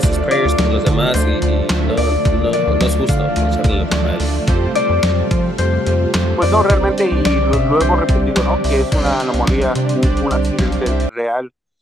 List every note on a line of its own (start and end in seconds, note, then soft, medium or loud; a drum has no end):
0.00 0.23 D2 loud
0.00 4.43 D3 medium
0.00 4.44 F3 medium
0.00 0.28 A3 loud
0.00 6.66 A3 medium
0.00 0.28 D4 loud
0.00 2.23 F4 medium
0.00 0.28 F4 loud
0.00 0.28 A4 loud
0.00 0.28 D5 loud
0.00 0.30 F5 loud
0.00 kick loud
0.00 closed hi-hat medium
0.31 0.56 A3 loud
0.31 0.56 D4 medium
0.31 0.56 F4 medium
0.31 0.56 A4 medium
0.31 1.97 D5 loud
0.31 0.56 F5 loud
0.31 closed hi-hat medium
0.45 0.55 D2 loud
0.58 0.78 D2 loud
0.58 0.83 A3 medium
0.58 0.83 D4 medium
0.58 0.83 F4 medium
0.58 0.83 A4 medium
0.58 0.83 D5 medium
0.58 snare loud
0.58 closed hi-hat medium
0.86 1.06 D3 loud
0.86 1.11 A3 medium
0.86 1.11 D4 medium
0.86 1.11 F4 medium
0.86 1.11 A4 medium
0.86 1.11 D5 medium
0.86 kick loud
0.86 closed hi-hat medium
1.14 1.34 D2 loud
1.14 1.39 A3 medium
1.14 1.39 D4 medium
1.14 1.39 F4 medium
1.14 1.39 A4 medium
1.14 3.12 C5 medium
1.14 1.39 D5 medium
1.14 closed hi-hat medium
1.42 1.61 D2 loud
1.42 1.67 A3 medium
1.42 1.67 D4 medium
1.42 1.67 F4 medium
1.42 1.67 A4 medium
1.42 1.67 D5 medium
1.42 closed hi-hat medium
1.70 1.89 D2 loud
1.70 1.94 A3 loud
1.70 1.94 D4 medium
1.70 1.94 F4 medium
1.70 1.94 A4 medium
1.70 1.94 E5 loud
1.70 snare loud
1.70 clap loud
1.70 closed hi-hat medium
1.97 2.17 D2 loud
1.97 2.22 A3 medium
1.97 2.22 D4 medium
1.97 2.22 F4 medium
1.97 2.22 A4 medium
1.97 2.53 D5 loud
1.97 2.22 D5 medium
1.97 open hi-hat medium
2.25 2.45 D2 loud
2.25 4.45 E3 medium
2.25 2.50 A3 loud
2.25 2.50 D4 medium
2.25 2.50 F4 medium
2.25 2.50 A4 medium
2.25 2.50 D5 loud
2.25 kick loud
2.25 closed hi-hat medium
2.53 2.78 A3 loud
2.53 2.78 D4 medium
2.53 2.78 F4 medium
2.53 2.78 A4 loud
2.53 4.38 D5 loud
2.53 2.78 D5 loud
2.53 closed hi-hat medium
2.67 2.77 D2 loud
2.81 3.00 D2 loud
2.81 3.06 A3 medium
2.81 3.06 D4 medium
2.81 3.06 F4 medium
2.81 3.06 A4 medium
2.81 3.06 D5 medium
2.81 snare loud
2.81 closed hi-hat medium
3.09 3.28 D3 loud
3.09 3.33 A3 medium
3.09 3.33 D4 medium
3.09 3.33 F4 medium
3.09 3.33 A4 medium
3.09 3.33 D5 medium
3.09 4.75 F5 loud
3.09 kick loud
3.09 closed hi-hat medium
3.36 3.56 D2 loud
3.36 3.61 A3 medium
3.36 3.61 D4 medium
3.36 3.61 F4 medium
3.36 3.61 A4 medium
3.36 3.61 D5 medium
3.36 closed hi-hat medium
3.64 3.84 D2 loud
3.64 3.89 A3 medium
3.64 3.89 D4 medium
3.64 3.89 F4 medium
3.64 3.89 A4 medium
3.64 3.89 D5 medium
3.64 kick medium
3.64 closed hi-hat medium
3.92 4.11 D2 loud
3.92 4.17 A3 loud
3.92 4.17 D4 loud
3.92 4.17 F4 loud
3.92 4.17 A4 loud
3.92 4.17 D5 loud
3.92 snare loud
3.92 clap loud
3.92 closed hi-hat medium
4.20 4.39 D2 medium
4.20 4.44 A3 medium
4.20 4.44 D4 medium
4.20 4.44 F4 medium
4.20 4.44 A4 medium
4.20 4.44 D5 loud
4.20 open hi-hat medium
4.47 4.67 F2 loud
4.47 6.67 C3 medium
4.47 8.88 G3 medium
4.47 4.72 C4 loud
4.47 6.67 F4 medium
4.47 4.72 F4 loud
4.47 4.72 G4 loud
4.47 4.72 A4 loud
4.47 4.72 C5 loud
4.47 kick loud
4.47 closed hi-hat medium
4.75 5.00 C4 loud
4.75 5.00 F4 medium
4.75 5.00 G4 loud
4.75 5.00 A4 medium
4.75 5.00 C5 loud
4.75 6.41 D5 loud
4.75 closed hi-hat medium
4.89 4.99 F2 loud
5.03 5.22 F2 loud
5.03 5.28 C4 medium
5.03 5.28 F4 medium
5.03 5.28 G4 medium
5.03 5.28 A4 medium
5.03 5.28 C5 medium
5.03 snare loud
5.03 closed hi-hat medium
5.31 5.50 F3 loud
5.31 5.56 C4 medium
5.31 5.56 F4 medium
5.31 5.56 G4 medium
5.31 5.56 A4 medium
5.31 5.56 C5 medium
5.31 kick loud
5.31 closed hi-hat medium
5.58 5.78 F2 loud
5.58 5.83 C4 medium
5.58 5.83 F4 medium
5.58 5.83 G4 medium
5.58 5.83 A4 medium
5.58 7.56 C5 loud
5.58 5.83 C5 medium
5.58 closed hi-hat medium
5.86 6.06 F2 loud
5.86 6.11 C4 medium
5.86 6.11 F4 medium
5.86 6.11 G4 medium
5.86 6.11 A4 medium
5.86 6.11 C5 medium
5.86 closed hi-hat medium
6.14 6.34 F2 loud
6.14 6.39 C4 loud
6.14 6.39 F4 medium
6.14 6.39 G4 medium
6.14 6.39 A4 medium
6.14 6.39 C5 loud
6.14 snare loud
6.14 clap loud
6.14 closed hi-hat medium
6.42 6.61 F2 loud
6.42 6.67 C4 medium
6.42 6.67 F4 medium
6.42 6.67 G4 medium
6.42 6.67 A4 medium
6.42 6.67 C5 medium
6.42 7.25 D5 loud
6.42 open hi-hat medium
6.70 6.89 C2 loud
6.70 8.90 D3 medium
6.70 8.90 C4 medium
6.70 6.94 C4 loud
6.70 6.94 D4 medium
6.70 8.90 G4 medium
6.70 6.94 G4 medium
6.70 6.94 C5 medium
6.70 6.94 D5 loud
6.70 kick loud
6.70 closed hi-hat medium
6.97 7.22 C4 loud
6.97 7.22 D4 medium
6.97 7.22 G4 medium
6.97 7.22 C5 medium
6.97 7.22 D5 loud
6.97 closed hi-hat medium
7.11 7.21 C2 loud
7.25 7.55 C2 loud
7.25 7.50 C4 medium
7.25 7.50 D4 medium
7.25 7.50 G4 medium
7.25 7.50 C5 medium
7.25 7.50 D5 medium
7.25 8.36 D5 loud
7.25 snare loud
7.25 closed hi-hat medium
7.53 7.73 C3 loud
7.53 7.78 C4 medium
7.53 7.78 D4 medium
7.53 7.78 G4 medium
7.53 7.78 C5 medium
7.53 9.25 E5 loud
7.53 7.78 F5 medium
7.53 kick loud
7.53 closed hi-hat medium
7.81 8.00 C2 loud
7.81 8.05 C4 medium
7.81 8.06 D4 medium
7.81 8.05 G4 medium
7.81 8.05 C5 medium
7.81 9.79 C5 loud
7.81 8.06 D5 medium
7.81 closed hi-hat medium
8.09 8.28 C2 loud
8.09 8.33 C4 medium
8.09 8.33 D4 medium
8.09 8.33 G4 medium
8.09 8.33 C5 medium
8.09 8.33 D5 medium
8.09 kick medium
8.09 closed hi-hat medium
8.36 8.56 C2 loud
8.36 8.61 C4 loud
8.36 8.61 D4 medium
8.36 8.61 G4 medium
8.36 8.61 C5 medium
8.36 8.61 D5 loud
8.36 10.21 D5 medium
8.36 snare loud
8.36 clap loud
8.36 closed hi-hat medium
8.64 8.84 C2 loud
8.64 8.89 C4 medium
8.64 8.89 D4 medium
8.64 8.89 G4 medium
8.64 8.89 C5 medium
8.64 8.89 E5 medium
8.64 open hi-hat medium
8.92 9.11 C2 loud
8.92 11.09 D3 medium
8.92 11.09 G3 medium
8.92 11.09 C4 medium
8.92 9.17 D4 loud
8.92 9.17 G4 loud
8.92 11.09 G4 medium
8.92 9.17 C5 loud
8.92 9.17 D5 loud
8.92 kick loud
8.92 closed hi-hat medium
8.92 crash medium
9.06 closed hi-hat medium
9.20 9.44 D4 medium
9.20 9.44 G4 medium
9.20 9.44 C5 medium
9.20 9.44 F5 loud
9.20 closed hi-hat medium
9.34 9.43 C2 medium
9.34 closed hi-hat medium
9.47 9.67 C2 loud
9.47 9.72 D4 medium
9.47 9.72 G4 medium
9.47 9.72 C5 medium
9.47 9.72 D5 loud
9.47 kick loud
9.47 snare loud
9.47 closed hi-hat medium
9.62 closed hi-hat medium
9.75 9.95 C3 loud
9.75 10.00 D4 medium
9.75 10.00 G4 medium
9.75 10.00 C5 medium
9.75 10.00 D5 loud
9.75 closed hi-hat medium
9.89 closed hi-hat medium
10.03 10.22 C2 loud
10.03 10.28 D4 loud
10.03 10.28 G4 loud
10.03 10.28 C5 loud
10.03 10.28 D5 loud
10.03 kick loud
10.03 closed hi-hat medium
10.17 closed hi-hat soft
10.31 10.50 C2 loud
10.31 10.56 D4 medium
10.31 10.56 G4 medium
10.31 10.55 C5 medium
10.31 10.55 D5 loud
10.31 closed hi-hat medium
10.45 closed hi-hat medium
10.59 10.78 C2 loud
10.59 10.83 D4 medium
10.59 10.83 G4 medium
10.59 10.83 C5 medium
10.59 10.83 F5 loud
10.59 kick loud
10.59 snare loud
10.59 closed hi-hat medium
10.72 closed hi-hat medium
10.86 11.06 C2 loud
10.86 11.09 D4 medium
10.86 11.09 G4 medium
10.86 11.09 C5 medium
10.86 11.09 E5 loud
10.86 closed hi-hat medium
11.00 closed hi-hat soft